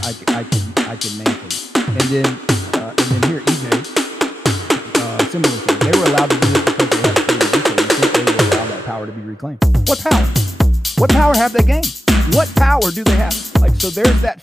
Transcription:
0.03 open hi-hat loud
0.28 kick loud
0.28 snare medium
0.52 mid tom medium
0.52 open hi-hat loud
0.77 kick loud
0.77 snare medium
1.01 open hi-hat loud
1.26 kick loud
1.26 snare medium
1.51 open hi-hat loud
1.75 kick loud
1.75 snare medium
1.88 mid tom medium
2.00 snare medium
2.00 open hi-hat loud
2.24 kick loud
2.24 snare medium
2.49 snare medium
2.49 mid tom medium
2.49 open hi-hat loud
2.73 kick loud
2.73 snare medium
2.98 snare medium
2.98 open hi-hat loud
3.11 mid tom medium
3.23 kick loud
3.23 snare medium
3.47 snare medium
3.47 open hi-hat loud
3.72 kick loud
3.72 snare medium
3.84 open hi-hat medium
3.96 snare medium
3.96 open hi-hat loud
4.21 kick loud
4.21 snare medium
4.46 snare medium
4.46 mid tom medium
4.46 open hi-hat loud
4.70 kick loud
4.70 snare medium
4.95 snare medium
4.95 open hi-hat loud
5.19 kick loud
5.19 snare loud
5.44 snare medium
5.44 open hi-hat loud
5.69 kick loud
5.69 snare medium
5.81 snare medium
5.81 mid tom medium
5.93 snare medium
5.93 open hi-hat loud
6.06 snare medium
6.18 kick loud
6.18 snare loud
6.30 snare medium
6.42 snare medium
6.42 mid tom medium
6.42 open hi-hat loud
6.55 snare medium
6.67 kick loud
6.67 snare medium
6.80 snare medium
6.92 snare loud
6.92 open hi-hat loud
7.04 snare medium
7.04 mid tom medium
7.16 kick loud
7.16 snare loud
7.29 snare medium
7.41 snare loud
7.41 open hi-hat loud
7.53 snare medium
7.65 kick loud
7.65 snare loud
7.78 snare medium
7.78 open hi-hat medium
7.90 snare loud
7.90 open hi-hat loud
8.03 snare medium
8.14 kick loud
8.14 snare loud
8.27 snare medium
8.39 snare loud
8.39 mid tom loud
8.39 open hi-hat loud
8.52 snare medium
9.62 kick loud
9.62 shaker medium
9.75 mid tom medium
9.75 shaker soft
9.87 open hi-hat loud
9.87 shaker medium
9.99 shaker soft
10.11 kick loud
10.11 snare loud
10.11 shaker medium
10.24 shaker soft
10.36 mid tom medium
10.36 open hi-hat loud
10.36 shaker medium
10.47 shaker soft
10.60 kick loud
10.60 shaker medium
10.73 shaker soft
10.85 open hi-hat loud
10.85 shaker medium
10.98 mid tom medium
10.98 shaker soft
11.10 kick loud
11.10 snare loud
11.10 shaker medium
11.21 shaker soft
11.34 open hi-hat loud
11.34 shaker medium
11.46 shaker soft
11.59 kick loud
11.59 shaker medium
11.72 shaker soft
11.83 open hi-hat loud
11.83 shaker medium
11.95 shaker soft
12.08 kick loud
12.08 snare loud
12.08 shaker medium
12.20 shaker soft
12.32 mid tom medium
12.32 open hi-hat loud
12.32 shaker loud
12.45 shaker soft
12.56 kick loud
12.56 shaker medium
12.70 shaker soft
12.82 open hi-hat loud
12.82 shaker loud
12.94 shaker soft
13.06 kick loud
13.06 snare loud
13.06 shaker medium
13.19 shaker soft
13.31 open hi-hat loud
13.31 shaker medium
13.45 shaker soft
13.55 kick loud
13.55 shaker medium
13.68 mid tom medium
13.68 shaker soft
13.80 open hi-hat loud
13.80 shaker medium
13.93 shaker soft
14.04 kick loud
14.04 snare loud
14.04 shaker soft
14.18 shaker soft

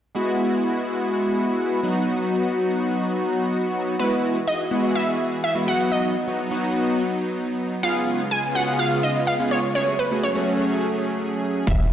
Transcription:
0.15 1.80 G#3 medium
0.15 1.80 B3 medium
0.15 1.80 E4 medium
0.15 1.80 F#4 medium
1.83 3.95 F#3 medium
1.83 3.95 B3 medium
1.83 3.95 D#4 medium
1.83 3.96 F#4 medium
3.99 5.66 E3 medium
3.99 4.37 G#3 medium
3.99 4.37 B3 medium
3.99 7.80 B3 medium
3.99 4.37 E4 medium
3.99 5.66 F#4 medium
3.99 4.38 F#4 medium
3.99 5.66 G#4 medium
3.99 4.49 B4 medium
4.47 4.97 D#5 medium
4.71 5.16 G#3 medium
4.71 5.16 B3 medium
4.71 5.16 E4 medium
4.71 5.16 F#4 medium
4.95 5.40 E5 loud
5.44 5.68 E5 medium
5.55 5.67 G#3 medium
5.55 5.66 B3 medium
5.55 5.67 E4 medium
5.55 5.66 F#4 medium
5.67 6.15 F#3 medium
5.67 7.81 F#3 medium
5.67 6.15 B3 medium
5.67 6.15 D#4 medium
5.67 7.81 D#4 medium
5.67 6.15 F#4 medium
5.67 5.92 F#5 loud
5.92 6.59 D#5 medium
6.27 6.40 F#3 medium
6.27 6.40 B3 medium
6.27 6.40 D#4 medium
6.27 6.40 F#4 medium
6.51 7.02 F#3 medium
6.51 7.02 B3 medium
6.51 7.02 D#4 medium
6.51 7.02 F#4 loud
7.83 9.73 C#3 medium
7.83 9.73 G#3 medium
7.83 8.21 B3 medium
7.83 9.73 B3 medium
7.83 8.21 C#4 medium
7.83 8.21 F4 medium
7.83 9.73 F4 medium
7.83 8.22 G#4 medium
7.83 8.33 F5 loud
8.31 8.56 G#5 loud
8.55 9.00 B3 medium
8.55 9.00 C#4 medium
8.55 9.00 F4 medium
8.55 9.00 G#4 medium
8.55 8.78 F#5 loud
8.79 9.02 F5 loud
9.03 9.26 D#5 medium
9.27 9.52 F5 medium
9.39 9.58 B3 medium
9.39 9.58 C#4 medium
9.39 9.58 F4 medium
9.39 9.58 G#4 medium
9.51 9.74 C#5 medium
9.75 11.65 F#3 medium
9.75 9.94 A3 medium
9.75 11.65 A3 medium
9.75 9.94 C#4 medium
9.75 11.65 C#4 medium
9.75 9.94 F#4 medium
9.75 11.92 G#4 medium
9.75 9.94 G#4 medium
9.75 9.86 C#5 medium
9.99 10.24 B4 medium
10.11 10.24 A3 medium
10.11 10.24 C#4 medium
10.11 10.24 F#4 medium
10.11 10.24 G#4 medium
10.23 11.15 C#5 medium
10.35 10.86 A3 medium
10.35 10.86 C#4 medium
10.35 10.86 F#4 medium
10.35 10.86 G#4 medium
11.67 11.92 E1 loud
11.67 11.92 E3 medium
11.67 11.92 B3 medium
11.67 11.92 E4 medium
11.67 11.92 F#4 medium
11.67 11.92 G#4 medium
11.67 11.92 E5 loud
11.67 kick loud

